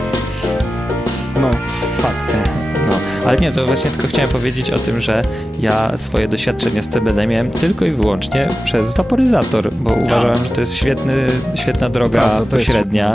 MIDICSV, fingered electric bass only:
0, 0, Header, 1, 2, 480
1, 0, Start_track
1, 0, Key_signature, -4, "major"
1, 0, Tempo, 464037
1, 627, Time_signature, 4, 2, 24, 8
1, 13269, End_track
2, 0, Start_track
2, 0, Title_t, "Fingered electric bass"
2, 0, Program_c, 0, 33
2, 143, Note_on_c, 0, 31, 94
2, 400, Note_off_c, 0, 31, 0
2, 446, Note_on_c, 0, 35, 89
2, 599, Note_off_c, 0, 35, 0
2, 623, Note_on_c, 0, 34, 103
2, 1032, Note_off_c, 0, 34, 0
2, 1097, Note_on_c, 0, 36, 90
2, 1508, Note_off_c, 0, 36, 0
2, 1577, Note_on_c, 0, 34, 97
2, 2056, Note_off_c, 0, 34, 0
2, 2056, Note_on_c, 0, 38, 90
2, 2466, Note_off_c, 0, 38, 0
2, 2541, Note_on_c, 0, 39, 107
2, 2949, Note_off_c, 0, 39, 0
2, 3011, Note_on_c, 0, 43, 85
2, 3423, Note_off_c, 0, 43, 0
2, 3499, Note_on_c, 0, 41, 101
2, 3908, Note_off_c, 0, 41, 0
2, 3970, Note_on_c, 0, 39, 98
2, 4230, Note_off_c, 0, 39, 0
2, 4279, Note_on_c, 0, 33, 89
2, 4432, Note_off_c, 0, 33, 0
2, 4453, Note_on_c, 0, 32, 100
2, 4712, Note_off_c, 0, 32, 0
2, 4750, Note_on_c, 0, 34, 82
2, 4908, Note_off_c, 0, 34, 0
2, 4939, Note_on_c, 0, 36, 88
2, 5348, Note_off_c, 0, 36, 0
2, 5422, Note_on_c, 0, 39, 89
2, 5830, Note_off_c, 0, 39, 0
2, 5909, Note_on_c, 0, 38, 77
2, 6162, Note_off_c, 0, 38, 0
2, 6203, Note_on_c, 0, 37, 72
2, 6356, Note_off_c, 0, 37, 0
2, 6378, Note_on_c, 0, 36, 96
2, 6636, Note_off_c, 0, 36, 0
2, 6691, Note_on_c, 0, 37, 84
2, 6841, Note_off_c, 0, 37, 0
2, 6864, Note_on_c, 0, 39, 78
2, 7272, Note_off_c, 0, 39, 0
2, 7338, Note_on_c, 0, 31, 88
2, 7749, Note_off_c, 0, 31, 0
2, 7827, Note_on_c, 0, 39, 85
2, 8082, Note_off_c, 0, 39, 0
2, 8121, Note_on_c, 0, 38, 88
2, 8276, Note_off_c, 0, 38, 0
2, 8303, Note_on_c, 0, 37, 97
2, 8560, Note_off_c, 0, 37, 0
2, 8605, Note_on_c, 0, 36, 86
2, 8759, Note_off_c, 0, 36, 0
2, 8785, Note_on_c, 0, 34, 85
2, 9194, Note_off_c, 0, 34, 0
2, 9266, Note_on_c, 0, 32, 96
2, 9675, Note_off_c, 0, 32, 0
2, 9748, Note_on_c, 0, 41, 90
2, 10004, Note_off_c, 0, 41, 0
2, 10045, Note_on_c, 0, 40, 80
2, 10199, Note_off_c, 0, 40, 0
2, 10228, Note_on_c, 0, 39, 95
2, 10484, Note_off_c, 0, 39, 0
2, 10527, Note_on_c, 0, 44, 81
2, 10705, Note_off_c, 0, 44, 0
2, 10705, Note_on_c, 0, 41, 76
2, 11114, Note_off_c, 0, 41, 0
2, 11188, Note_on_c, 0, 39, 102
2, 11597, Note_off_c, 0, 39, 0
2, 11664, Note_on_c, 0, 34, 82
2, 11922, Note_off_c, 0, 34, 0
2, 11970, Note_on_c, 0, 33, 83
2, 12122, Note_off_c, 0, 33, 0
2, 12151, Note_on_c, 0, 32, 99
2, 12406, Note_off_c, 0, 32, 0
2, 12449, Note_on_c, 0, 34, 82
2, 12602, Note_off_c, 0, 34, 0
2, 12633, Note_on_c, 0, 36, 79
2, 13039, Note_off_c, 0, 36, 0
2, 13110, Note_on_c, 0, 39, 88
2, 13269, Note_off_c, 0, 39, 0
2, 13269, End_track
0, 0, End_of_file